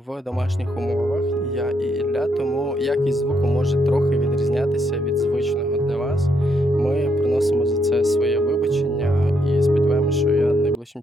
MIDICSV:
0, 0, Header, 1, 2, 480
1, 0, Start_track
1, 0, Key_signature, 6, "major"
1, 0, Tempo, 1013514
1, 150, Time_signature, 3, 2, 24, 8
1, 1107, Tempo, 967742
1, 2067, Tempo, 914634
1, 3027, Tempo, 975610
1, 4467, Tempo, 1023891
1, 5274, End_track
2, 0, Start_track
2, 0, Title_t, "Harp"
2, 0, Program_c, 0, 46
2, 148, Note_on_c, 0, 42, 27
2, 313, Note_on_c, 0, 68, 23
2, 467, Note_on_c, 0, 65, 19
2, 621, Note_off_c, 0, 68, 0
2, 627, Note_on_c, 0, 68, 25
2, 786, Note_on_c, 0, 58, 21
2, 939, Note_off_c, 0, 68, 0
2, 945, Note_on_c, 0, 68, 21
2, 1095, Note_off_c, 0, 65, 0
2, 1101, Note_on_c, 0, 65, 24
2, 1259, Note_off_c, 0, 68, 0
2, 1265, Note_on_c, 0, 68, 24
2, 1419, Note_on_c, 0, 49, 22
2, 1576, Note_off_c, 0, 42, 0
2, 1582, Note_on_c, 0, 42, 30
2, 1736, Note_off_c, 0, 68, 0
2, 1742, Note_on_c, 0, 68, 24
2, 1893, Note_off_c, 0, 65, 0
2, 1899, Note_on_c, 0, 65, 21
2, 2056, Note_off_c, 0, 68, 0
2, 2061, Note_on_c, 0, 68, 25
2, 2228, Note_off_c, 0, 58, 0
2, 2235, Note_on_c, 0, 58, 25
2, 2385, Note_off_c, 0, 68, 0
2, 2391, Note_on_c, 0, 68, 26
2, 2546, Note_off_c, 0, 65, 0
2, 2552, Note_on_c, 0, 65, 25
2, 2693, Note_off_c, 0, 68, 0
2, 2700, Note_on_c, 0, 68, 27
2, 2854, Note_off_c, 0, 49, 0
2, 2860, Note_on_c, 0, 49, 25
2, 3011, Note_off_c, 0, 42, 0
2, 3017, Note_on_c, 0, 42, 30
2, 3042, Note_off_c, 0, 49, 0
2, 3044, Note_off_c, 0, 65, 0
2, 3173, Note_off_c, 0, 68, 0
2, 3179, Note_on_c, 0, 68, 25
2, 3338, Note_on_c, 0, 63, 23
2, 3495, Note_off_c, 0, 68, 0
2, 3501, Note_on_c, 0, 68, 31
2, 3659, Note_off_c, 0, 58, 0
2, 3665, Note_on_c, 0, 58, 25
2, 3812, Note_off_c, 0, 68, 0
2, 3817, Note_on_c, 0, 68, 30
2, 3973, Note_off_c, 0, 63, 0
2, 3979, Note_on_c, 0, 63, 29
2, 4135, Note_off_c, 0, 68, 0
2, 4141, Note_on_c, 0, 68, 31
2, 4299, Note_on_c, 0, 49, 27
2, 4455, Note_off_c, 0, 42, 0
2, 4461, Note_on_c, 0, 42, 38
2, 4615, Note_off_c, 0, 68, 0
2, 4620, Note_on_c, 0, 68, 28
2, 4768, Note_off_c, 0, 63, 0
2, 4773, Note_on_c, 0, 63, 26
2, 4928, Note_off_c, 0, 68, 0
2, 4933, Note_on_c, 0, 68, 30
2, 5091, Note_off_c, 0, 58, 0
2, 5096, Note_on_c, 0, 58, 28
2, 5261, Note_off_c, 0, 68, 0
2, 5274, Note_off_c, 0, 42, 0
2, 5274, Note_off_c, 0, 49, 0
2, 5274, Note_off_c, 0, 58, 0
2, 5274, Note_off_c, 0, 63, 0
2, 5274, End_track
0, 0, End_of_file